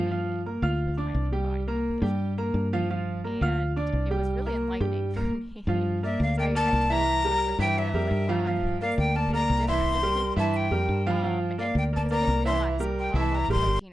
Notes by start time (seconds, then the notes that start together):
Already playing: G2
0.11 F3 F4 F5
0.46 A#3 A#4 A#5
0.62 D2 F4 F5 F6
0.97 D4 D5 D6
1.14 C2
1.32 G3 G4 G5
1.68 A#3 A#4 A#5
2.02 G2 G3 G4 G5
2.38 A#3 A#4 A#5
2.54 G2
2.73 F3 F4 F5
2.90 F3 F4 F5
3.24 A#3 A#4 A#5
3.41 D2 F4 F5 F6
3.76 D4 D5 D6
3.93 C2
4.11 G3 G4 G5
4.46 A#3 A#4 A#5
4.80 G2 G3 G4 G5
5.16 A#3 A#4 A#5
5.67 G2 F3 F4 F5
6.03 A#3 A#4 D5 E5
6.20 D2 F5
6.37 A#3 A#4 D5 G5
6.55 A#3 A#4 D5 A5
6.73 C2
6.90 E3 E4 E5 A#5
7.25 G3 G4 A#4
7.59 G2 E3 E4 E5 G5
7.78 E5
7.94 F2 G3 G4 A#4
8.11 G2
8.29 F3 F4 F5
8.46 F3 F4 F5
8.81 A#3 A#4 D5 F5
8.98 D2 G5
9.15 A#3 A#4 D5 A5
9.33 A#3 A#4 D5 A#5
9.50 C2
9.68 E3 E4 E5 C6
10.03 G3 G4 A#4
10.36 G2 E3 E4 E5 A5
10.56 G5
10.71 F2 G3 G4 A#4
10.89 G2
11.06 F3 F4 F5
11.24 F3 F4 F5
11.58 A#3 A#4 D5 F5
11.75 D2 G5
11.93 A#3 A#4 D5 A5
12.10 A#3 A#4 D5 A#5
12.27 C2
12.45 E3 E4 E5 C6
12.80 G3 G4 A#4
12.99 G5
13.14 C2 E3 E4 E5 A5
13.35 A#5
13.48 A1 G3 G4 A#4 C6
13.66 G1